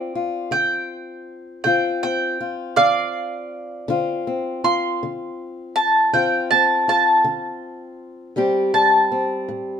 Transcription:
0.00 1.65 C4 medium
0.00 0.15 F4 medium
0.00 0.49 D5 medium
0.15 1.66 F4 medium
0.51 1.19 D3 medium
0.51 1.61 G5 medium
1.64 2.32 D3 medium
1.64 2.03 C4 medium
1.64 2.39 F4 medium
1.64 2.00 G5 medium
2.03 3.88 C4 medium
2.03 2.75 G5 medium
2.41 3.85 F4 medium
2.76 3.44 D3 medium
2.76 4.22 D5 medium
2.76 4.22 F5 loud
3.88 4.56 D3 medium
3.88 4.27 C4 medium
3.88 4.63 F4 medium
4.27 6.13 C4 medium
4.64 6.13 F4 medium
4.64 5.73 C6 loud
5.03 5.69 D3 medium
5.76 6.12 A5 loud
6.13 6.80 D3 medium
6.13 6.51 C4 medium
6.13 6.87 F4 medium
6.13 6.49 G5 medium
6.51 8.37 C4 medium
6.51 6.87 A5 loud
6.88 8.33 F4 medium
6.88 8.34 A5 loud
7.24 7.92 D3 medium
8.36 9.04 A2 medium
8.36 8.74 G3 medium
8.36 9.11 C4 medium
8.36 9.79 G4 medium
8.74 9.79 G3 medium
8.74 9.79 A5 loud
9.12 9.79 C4 medium
9.48 9.79 A2 medium

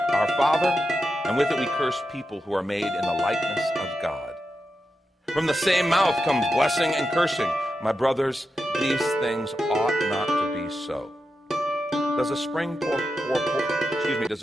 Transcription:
0.00 0.19 F5 medium
0.09 1.02 D5 medium
0.09 0.35 E5 medium
0.29 0.41 F5 medium
0.41 0.76 F5 medium
0.53 0.70 A5 medium
0.64 1.44 G#5 medium
0.77 0.96 F5 medium
0.90 1.31 E5 medium
1.02 1.50 D5 medium
1.25 1.45 F5 medium
1.39 2.31 E5 medium
1.50 1.66 D5 medium
1.58 2.63 C5 medium
1.66 2.65 D5 medium
2.82 3.18 F5 medium
3.03 3.80 A5 medium
3.19 3.39 F5 medium
3.33 3.48 E5 medium
3.42 3.63 F5 medium
3.57 4.49 E5 medium
3.76 4.93 D5 medium
5.28 5.54 B4 medium
5.48 6.54 C5 medium
5.62 6.61 D5 medium
5.73 5.97 E5 medium
5.91 6.63 F5 medium
6.00 6.11 A5 medium
6.05 6.24 G#5 medium
6.18 6.35 A5 medium
6.29 6.48 G#5 medium
6.42 6.58 A5 medium
6.52 7.32 G#5 medium
6.64 6.83 F5 medium
6.77 6.89 E5 medium
6.89 7.05 E5 medium
6.99 7.19 F5 medium
7.13 7.32 E5 medium
7.32 8.24 E5 soft
7.39 8.37 D5 medium
8.58 8.78 D5 medium
8.75 8.81 C5 medium
8.75 9.77 D5 medium
8.81 8.96 C5 medium
8.90 9.88 B4 medium
9.00 9.65 A4 medium
9.59 9.81 G#4 medium
9.75 10.92 A4 medium
9.89 10.07 B4 medium
10.01 11.06 C5 medium
10.13 11.11 D5 medium
10.28 11.77 D4 medium
11.51 12.49 D5 medium
11.92 13.42 D4 medium
12.82 13.04 C5 medium
12.92 13.92 A4 medium
12.98 13.23 B4 medium
13.17 13.46 C5 medium
13.35 14.27 D5 medium
13.47 13.65 C5 medium
13.59 13.75 B4 medium
13.69 13.87 C5 medium
13.81 14.04 B4 medium
13.92 14.25 A4 medium
14.05 14.27 B4 medium

